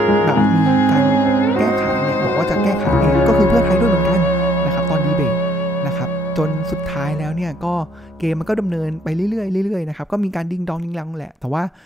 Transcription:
Already playing: G#2 C#4 D#4 F4 G#4 A#4
0.08 G#3
0.35 G#2 C4 G#4
0.66 C4
0.95 C#4
1.26 C4
1.55 D#4 F#4 C5
1.88 C4
2.22 F#4
2.55 G#3
2.84 C#2 F3 C#5
2.93 C#3
3.00 G#3
3.07 C#4
3.15 F4
3.21 C#5

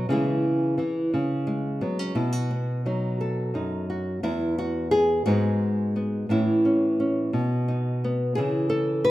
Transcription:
0.09 C#3 E3 G#3 E4 G#4
0.78 E3 E4
1.14 C#3
1.47 G#3
1.81 F#3 B3
1.99 C#4
2.15 B2 E4
2.33 F#4
2.51 B3
2.86 F#3 D#4
3.21 A4
3.54 F#2 D#4
3.90 F#4
4.23 E2 E4
4.58 F#4
4.91 G#4
5.26 G#2 G#3 B3 D#4 F#4
5.96 B3
6.29 A2 E3 C#4 E4
6.65 C#4
7.00 C#4
7.33 B2
7.68 D#4
8.04 B3
8.35 C#3 E3 E4 G#4
8.70 A4
9.04 B4

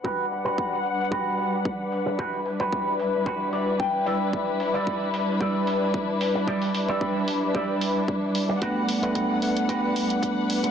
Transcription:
0.04 G3 D4 F#4 G4 B4 F#5, kick
0.31 open hi-hat
0.45 F#4 G4 B4
0.58 kick
0.85 open hi-hat
1.11 F#4 G4 B4, kick
1.38 open hi-hat
1.65 kick
1.92 open hi-hat
2.06 muted clean electric guitar stroke
2.19 E4 F#4 G4 B4, kick
2.33 open hi-hat
2.46 open hi-hat
2.60 F#4 G4 B4, kick
2.73 kick
2.99 open hi-hat
3.26 F#4 G4 B4, kick
3.53 D5, open hi-hat
3.80 G5, kick
4.06 G3 E4 G4 D5, open hi-hat
4.33 kick
4.60 open hi-hat
4.74 G3 E4 G4 D5
4.87 kick
5.14 open hi-hat
5.40 G3 E4 G4 D5, kick
5.67 open hi-hat
5.94 kick
6.21 open hi-hat
6.35 muted clean electric guitar stroke
6.47 G3 E4 G4 D5, kick
6.62 open hi-hat
6.75 open hi-hat
6.88 G3 E4 G4 D5, kick
7.01 kick
7.28 open hi-hat
7.54 G3 E4 G4 D5, kick
7.81 open hi-hat
8.08 kick
8.35 open hi-hat
8.49 muted clean electric guitar stroke
8.61 A3 B3 D4 F#4 G4 B4 F#5, kick, closed hi-hat
8.89 open hi-hat
9.02 A3 B3 D4 F#4 G4 B4 F#5, closed hi-hat
9.15 kick, closed hi-hat
9.41 A3 B3 D4 F#5, open hi-hat
9.57 closed hi-hat
9.68 F#4 G4 B4, kick, closed hi-hat
9.96 open hi-hat
10.10 closed hi-hat
10.23 kick, closed hi-hat
10.50 open hi-hat
10.63 muted clean electric guitar stroke, closed hi-hat

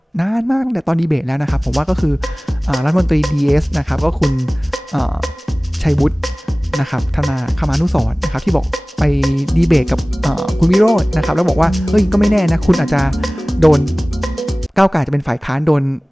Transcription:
1.48 B1, kick, shekere
1.63 shekere
1.74 shekere
1.88 B1, shekere
1.98 kick, shekere
2.23 F#1, cross-stick, shekere
2.37 shekere
2.48 kick, shekere
2.63 B1, shekere
2.73 cross-stick, shekere
2.88 shekere
2.98 B1, kick, shekere
3.23 cross-stick, shekere
3.38 shekere
3.48 D2, kick, shekere
3.63 shekere
3.74 shekere
3.87 D2, shekere
3.98 kick, shekere
4.23 A1, cross-stick, shekere
4.38 shekere
4.48 kick, shekere
4.63 D2, shekere
4.73 cross-stick, shekere
4.88 shekere
4.98 D2, kick, shekere
5.23 cross-stick, shekere
5.38 shekere
5.48 E2, kick, shekere
5.64 shekere
5.73 shekere
5.87 E2, shekere
5.98 kick, shekere
6.23 B1, cross-stick, shekere
6.38 shekere
6.48 kick, shekere
6.62 E2, shekere
6.74 cross-stick, shekere
6.88 shekere
6.98 E2, kick, shekere
7.23 cross-stick, shekere
7.37 shekere
7.48 C#2, kick, shekere
7.63 shekere
7.73 shekere
7.87 C#2, shekere
7.98 kick, shekere
8.23 G1, cross-stick, shekere
8.38 shekere
8.48 kick, shekere
8.63 C#2, shekere
8.73 cross-stick, shekere
8.88 shekere
8.98 C#2, kick, shekere
9.23 cross-stick, shekere
9.38 shekere
9.48 B1 B3, kick, closed hi-hat, shekere
9.63 closed hi-hat, shekere
9.73 F#4, shekere
9.88 B1, closed hi-hat, shekere
9.98 kick, closed hi-hat, shekere
10.13 A3, closed hi-hat
10.23 F#1, cross-stick, shekere
10.38 B4, closed hi-hat, shekere
10.48 F#4, kick, closed hi-hat, shekere
10.62 B1, closed hi-hat, shekere
10.73 F#4, cross-stick, shekere
10.88 F#4, closed hi-hat, shekere
10.98 B1, kick, closed hi-hat, shekere
11.13 B4, closed hi-hat
11.23 E4, cross-stick, shekere
11.38 shekere
11.48 D2 F#4, kick, closed hi-hat, shekere
11.63 F#3, closed hi-hat, shekere
11.73 shekere
11.88 D2 F#4, closed hi-hat, shekere
11.98 D4, kick, closed hi-hat, shekere
12.13 D4, closed hi-hat
12.23 A1 E4, cross-stick, shekere
12.38 F#4, closed hi-hat, shekere
12.48 kick, closed hi-hat, shekere
12.62 D2 D4, closed hi-hat, shekere
12.73 B3, cross-stick, shekere
12.88 closed hi-hat, shekere
12.98 D2 D4, kick, closed hi-hat, shekere
13.13 A3, closed hi-hat
13.24 cross-stick, shekere
13.38 F#4, shekere
13.48 E2 B3, kick, closed hi-hat, shekere
13.63 closed hi-hat, shekere
13.73 F#4, shekere
13.87 E2, closed hi-hat, shekere
13.98 kick, closed hi-hat, shekere
14.13 A3, closed hi-hat
14.23 B1, cross-stick, shekere
14.38 B4, closed hi-hat, shekere
14.48 F#4, kick, closed hi-hat, shekere
14.63 E2, closed hi-hat, shekere

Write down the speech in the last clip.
นานมากแต่ตอนดีเบตแล้วนะครับ ผมว่าก็คือ อรัฐมนตรี DS นะครับ ก็คุณ ชัยวุฒินะครับธนาคมานุสรนะครับ ที่บอกไปดีเบตกับคุณวิโรจน์นะครับ แล้วบอกว่าเฮ้ยก็ไม่แน่นะ คุณอาจจะโดนก้าวไกลจะเป็นฝ่ายค้านโดน